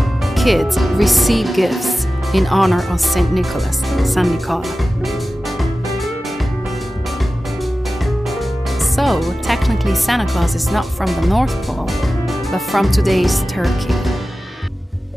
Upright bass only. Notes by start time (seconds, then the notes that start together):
Already playing: C2
0.21 F#1
0.37 G1
0.77 G1
1.01 G1
1.17 G1
1.97 C2
2.37 D2
2.78 E2
3.18 B1
3.58 C2
3.99 A1
4.39 G1
4.79 A1
5.04 B1
5.19 G1
5.59 B1
5.99 D2
6.40 G1
6.64 A1
6.80 G1
7.20 A1
7.60 B1
8.01 B1
8.41 C2
9.21 D2
9.46 C2
9.62 B1
10.02 C2
10.42 A1
10.82 G1
11.23 F#1
11.63 G1
12.03 B1
12.44 D2
12.84 B1
13.08 G1
13.24 G1
13.64 G1
13.89 G1
14.05 G1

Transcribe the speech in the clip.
kids receive gifts in honor of St. Nicholas, San Nicola. So, technically, Santa Claus is not from the North Pole, but from today's Turkey,